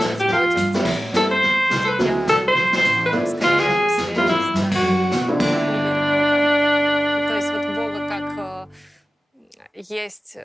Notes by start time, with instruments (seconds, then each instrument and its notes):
0.00 upright bass A2, hi-hat pedal
0.19 alto saxophone G4
0.28 upright bass F2, brush sweep, kick, snare
0.32 alto saxophone F4
0.56 upright bass G2, hi-hat pedal
0.74 upright piano G3 A3 B3 C4 E4, snare
0.85 upright bass A2, brush sweep, kick, snare, crash
1.13 upright bass G2, upright piano G3 A3 B3 C4 E4, alto saxophone A4, kick, snare, hi-hat pedal
1.31 alto saxophone C5
1.42 upright bass E2, brush sweep, kick, snare
1.70 upright bass C2, kick, snare, hi-hat pedal
1.85 alto saxophone A4 B4
1.99 upright bass D2, upright piano F#3 A3 B3 C4 E4, brush sweep, kick, snare
2.27 upright bass C2, alto saxophone A4, kick, snare, hi-hat pedal
2.48 alto saxophone C5
2.55 upright bass B1, brush sweep, kick, snare
2.73 alto saxophone C5, snare, ride
2.83 upright bass A1, hi-hat pedal
3.06 alto saxophone B4
3.12 upright bass G1, upright piano F3 A3 B3 D4 E4, brush sweep, kick, snare
3.40 upright bass D2, alto saxophone F4, kick, snare, hi-hat pedal
3.57 alto saxophone G#4, snare
3.69 upright bass E2, brush sweep, kick, snare
3.98 upright bass F2, kick, snare, hi-hat pedal
4.14 upright piano G3 A3 B3 C4 E4, alto saxophone F4, snare
4.26 upright bass A2, alto saxophone E4, brush sweep, kick, snare
4.36 upright bass G2
4.45 upright bass E2
4.54 upright bass G2, kick, snare, hi-hat pedal
4.72 alto saxophone F#4, kick, crash
4.83 upright bass F#2, brush sweep
5.11 upright bass B2, kick, snare, hi-hat pedal
5.28 upright piano G2 F3 A3 B3 D4 E4
5.33 upright piano D3
5.38 upright bass G1, upright piano F3, kick, crash
5.42 upright piano A3, alto saxophone D4
5.47 upright piano B3
5.53 upright piano E4